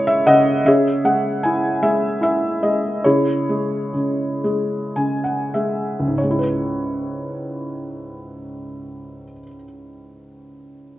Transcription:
Already playing: C#3 G#3 E4 C#5
0.07 E5
0.27 C#3 D#5 F#5
0.65 C#3 G#4 C#5 E5
1.04 G#3 F#5
1.43 E4 G#5
1.82 G#3 E5
2.21 E4 E5
2.63 G#3 D#5
3.04 C#3 E4 G#4 C#5
3.49 G#3
3.94 C#3
4.44 G#3
4.96 C#3 G#5
5.24 F#5
5.54 G#3 E5
5.99 C#2
6.07 G#2
6.15 C#3 C#5
6.23 G#3
6.31 E4
6.39 B4

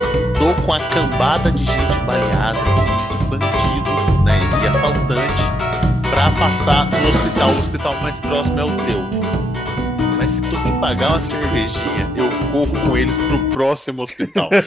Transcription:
Already playing: B4
0.02 B1 D#4 F#4 B4, cross-stick, closed hi-hat
0.14 B1 B4, kick, closed hi-hat
0.34 D#2 D#4 F#4 A4, closed hi-hat
0.47 cross-stick, closed hi-hat
0.58 E2, kick, closed hi-hat
0.79 E4 G4 B4, closed hi-hat
0.89 B1 E4 G4 B4, cross-stick, closed hi-hat
1.02 kick, closed hi-hat
1.12 B1 E4 G4 D5
1.24 closed hi-hat
1.35 B1, cross-stick, closed hi-hat
1.45 kick, closed hi-hat
1.66 E4 G4 D5 E5, closed hi-hat
1.78 E2 E4 G4 B4, cross-stick, closed hi-hat
1.89 D5, kick, closed hi-hat
2.01 B1
2.10 E4 G4 B4 C5, closed hi-hat
2.22 cross-stick, closed hi-hat
2.33 C2, kick, closed hi-hat
2.53 E4 G4 C5 D5, closed hi-hat
2.65 G2 E4 G4 C5, cross-stick, closed hi-hat
2.77 E5, kick, closed hi-hat
2.86 G2 E4 G4 C5
2.99 closed hi-hat
3.10 G2, cross-stick, closed hi-hat
3.20 kick, closed hi-hat
3.41 E4 G4 D5, closed hi-hat
3.52 C2 E4 G4 C5, cross-stick, closed hi-hat
3.64 kick, closed hi-hat
3.77 G2
3.85 E4 G4 C5, closed hi-hat
3.97 cross-stick, closed hi-hat
4.08 F#1, kick, closed hi-hat
4.28 F#4 A#4 C#5 E5, closed hi-hat
4.40 C#2 F#4 A#4 C#5, cross-stick, closed hi-hat
4.51 D#5, kick, closed hi-hat
4.61 C#2 F#4 A#4 E5
4.73 C#5, closed hi-hat
4.84 C#2, cross-stick, closed hi-hat
4.95 kick, closed hi-hat
5.15 F#4 A#4 D#5 E5, closed hi-hat
5.27 F#1 F#4 A#4 C#5, cross-stick, closed hi-hat
5.39 D#5, kick, closed hi-hat
5.50 A#1
5.59 F#4 A#4 E5, closed hi-hat
5.72 cross-stick, closed hi-hat
5.83 B1, kick, closed hi-hat
6.04 D#4 F#4 B4, closed hi-hat
6.14 F#2 D#4 F#4 B4, cross-stick, closed hi-hat
6.26 kick, closed hi-hat
6.35 F#2 D#4 F#4 B4
6.48 closed hi-hat
6.60 F#2, cross-stick, closed hi-hat
6.70 F#5, kick, snare
6.91 D#4 F#4 B4 E5, snare
7.02 B1 D#4 F#4 B4, snare
7.14 A2 D#5, kick, snare
7.35 F#2 D#4 F#4 A4, snare
7.47 snare
7.57 E2, kick, closed hi-hat
7.79 E4 G4 B4, closed hi-hat
7.90 E2 E4 G4 B4, cross-stick, closed hi-hat
8.01 kick, closed hi-hat
8.23 E2 B3 E4 G4 B4, closed hi-hat
8.34 cross-stick, closed hi-hat
8.45 E2 B3, kick, closed hi-hat
8.66 G3 E4 G4 B4, closed hi-hat
8.78 E4 G4 B4, cross-stick, closed hi-hat
8.89 kick, closed hi-hat
9.11 F#2 A3, closed hi-hat
9.21 E4 G4 B4, cross-stick, closed hi-hat
9.33 B1, kick, closed hi-hat
9.54 D#4 F#4 B4, closed hi-hat
9.65 B1 D#4 F#4 B4, cross-stick, closed hi-hat
9.77 B3, kick, closed hi-hat
9.98 B1 D#4 F#4 B4, closed hi-hat
10.11 cross-stick, closed hi-hat
10.21 B1, kick, closed hi-hat
10.42 D#4 F#4 B4, closed hi-hat
10.54 D#4 F#4 A4, cross-stick, closed hi-hat
10.65 B3, kick, closed hi-hat
10.87 F#2, closed hi-hat
10.97 D#4 F#4 B4, cross-stick, closed hi-hat
11.08 E2 D4, kick, closed hi-hat
11.30 E4 G4 B4, closed hi-hat
11.41 E2 E4 G4 B4, cross-stick, closed hi-hat
11.51 E4, kick, closed hi-hat
11.74 E2 E4 G4 B4, closed hi-hat
11.85 D4, cross-stick, closed hi-hat
11.97 E2, kick, closed hi-hat
12.18 D4 E4 G4 B4, closed hi-hat
12.26 D4 E4
12.31 D4 G4 B4, cross-stick, closed hi-hat
12.39 D4, kick, closed hi-hat
12.47 D4
12.54 D4
12.63 C2, closed hi-hat
12.72 E4 G4 B4, cross-stick, closed hi-hat
12.83 B1 D#4, kick, closed hi-hat
13.07 D#4 F#4 B4, closed hi-hat
13.17 B1 D#4 F#4 B4, cross-stick, closed hi-hat
13.25 D#4
13.30 D#4, kick, closed hi-hat
13.41 D#4
13.48 D#4 F#4, closed hi-hat

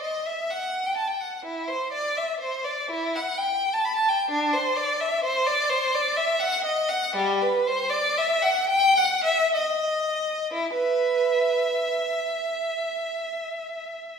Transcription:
0.02 D#5
0.26 E5
0.50 F#5
0.86 G5
0.97 A5
1.07 G5
1.20 F#5
1.45 E4
1.68 C5
1.92 D5
2.17 E5
2.40 C5
2.64 D5
2.91 E4
3.15 F#5
3.38 G5
3.73 A5
3.85 B5
3.95 A5
4.08 G5
4.30 D4
4.53 C5
4.76 D5
5.00 E5
5.24 C5
5.46 D5
5.70 C5
5.94 D5
6.16 E5
6.40 F#5
6.64 D#5
6.89 F#5
7.16 G3
7.42 B4
7.67 C5
7.89 D5
8.17 E5
8.42 F#5
8.69 G5
8.98 F#5
9.24 E5
9.54 D#5
10.53 E4
10.73 B4 E5

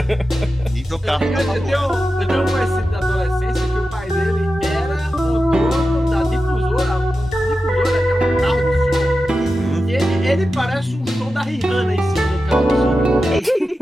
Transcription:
Already playing: B1
0.30 snare, closed hi-hat
0.67 open hi-hat
0.84 F#1, open hi-hat
1.21 B3 D4 A4 C#5
1.39 snare, closed hi-hat
1.75 open hi-hat
1.89 F#1 F4 F#4, open hi-hat
2.29 F#3 C#4 E4 A#4
2.47 snare, closed hi-hat
2.83 kick
3.01 A#1 F#4, open hi-hat
3.55 snare, closed hi-hat
3.91 A#1, open hi-hat
4.09 E2 G4, open hi-hat
4.63 D2, snare, closed hi-hat
4.99 open hi-hat
5.13 B1 D4
5.17 E4, open hi-hat
5.53 E3 G3 D4 F#4
5.71 E4, snare, closed hi-hat
6.07 open hi-hat
6.23 B1 F#4, open hi-hat
6.78 snare, closed hi-hat
7.14 open hi-hat
7.31 F#1 A4, open hi-hat
7.69 B4
7.85 snare, closed hi-hat
8.21 B3 E4 G4
8.38 C#2, open hi-hat
8.74 kick
8.92 snare, closed hi-hat
9.27 C#2 A#3 E4 G4, open hi-hat
9.45 F#2, open hi-hat
9.99 F#3 A#3 E4 G4, snare, closed hi-hat
10.53 B2, ride
11.06 A2, snare, hi-hat pedal, ride
11.43 ride
11.61 F#2 F#4, ride
11.98 G4
12.15 D2 A4, snare, hi-hat pedal, ride
12.51 D3 A3 B3 C#4 F#4 B4, ride
12.69 B1 A4, ride
13.05 F#4
13.22 E2 E4, snare, hi-hat pedal, ride

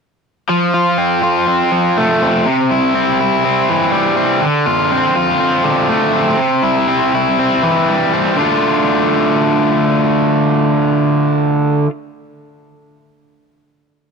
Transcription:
0.49 F3
0.74 F4
0.98 C4
1.23 F4
1.47 C4
1.72 F3
1.97 A3
2.22 C4
2.46 C3
2.71 E4
2.95 C4
3.21 E4
3.45 C4
3.69 E3
3.92 G3
4.17 C4
4.41 D3
4.66 F4
4.91 C4
5.15 F4
5.40 C4
5.64 D3
5.89 A3
6.13 C4
6.37 C3
6.63 E4
6.88 C4
7.15 E4
7.39 C4
7.63 E3
7.88 G3
8.14 C4
8.36 D3 A3 D4 F4

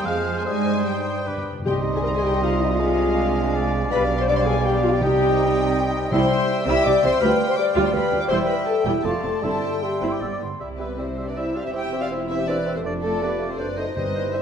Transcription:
Already playing: C5
0.05 F2 F3 G#3 C4 G#4 F5 F6
0.36 G#3 G#5
0.46 G2 G3 G#3 D#4 C5 G#5 D#6
0.85 G3 G5
1.26 G2 D4 B4 D6
1.35 G2
1.43 G2
1.52 G2
1.59 G2
1.65 C2 C3 G3 D#4 G4 D#5 G5 C6
1.96 G#4 G#5
2.04 A#4 A#5
2.15 G#4 G#5
2.23 G4 G5
2.42 F4 F5
2.61 D#4 D#5
2.70 F4 F5
2.78 G#3 D4 F5 G#5
3.56 D5
3.90 B1 B2 G3 D4 B4 F5 B5
4.19 C5 C6
4.28 G3 D4 D5 F5 D6
4.37 C5 C6
4.46 G#4 G#5
4.64 G3 D4 G4 F5 G5
4.83 F4 F5
4.93 G4 G5
5.01 C2 C3 G3 D#4 D#5 G5
6.12 C2 C3 G3 E4 C5 E5 G5 C6
6.67 C2 C3 G3 E4 E5 E6
6.85 C2 C3 G3 D5 D6
7.03 C2 C3 G3 C4 C5 C6
7.21 D2 G3 F4 B4 F5 G5 B5
7.48 C5 C6
7.57 G3 D5 F5 G5 D6
7.76 D2 G3 F4
7.85 C5 C6
7.92 D2 G3 B3 B4 F5 G5 B5
8.12 D2 G3 D4
8.20 D5 D6
8.29 E1 E2 G3 E4 C5 E5 G5 C6
8.46 B4 B5
8.66 A4 A5
8.85 E1 E2 G3 E4 G4 G5
9.04 F1 F2 A3 C4 F4 D5 F5 A5 C6
9.23 F1 F2 C4 A4 A5
9.41 G1 G2 G3 C4 E4 A4 E5 G5 A5 C6
9.81 G3 G4 E5 G5 C6
10.01 G1 G2 C4 E4
10.12 D6
10.20 G1 G2 G3 B3 D5 E6
10.32 D6
10.40 G1 G2 B3 C6
10.60 C2 C3 G3 C4 E4 G4 E5
10.78 G3 B3 C4 G4 B4 E5
10.98 G3 C4 E4 G4 C5 E5
11.18 G3 C4 G4 E5
11.26 D4 B4 D5
11.37 G3 E4 C5 E5
11.55 G3 C4 F4 G4 D5 E5 F5
11.65 E4 C5 E5
11.73 E1 E2 C4 E4 G4 E5 G5
11.93 C4 G4 E5
12.00 F4 D5 F5
12.12 C4 E4 E5
12.29 C4 E4 G4 C5 E5
12.48 C4 D4 E4 B4 D5 E5
12.66 C4 G4 E5
12.75 C4 A4 C5
12.84 F1 F2 A3 D4 F4 D5
13.02 A3 F4 A4 D5
13.21 A3 B3 D4 G4 B4 D5
13.39 A3 F4 D5
13.49 C4 A4 C5
13.58 F#1 F#2 A3 C4 D4 F#4 B4 C5 D5
13.77 A3 D#4 C5 D#5
13.95 G1 G2 G3 C4 D#4 G4 B4 C5 D#5
14.15 G3 E4 C5
14.33 G3 C4 E4 C5 E5

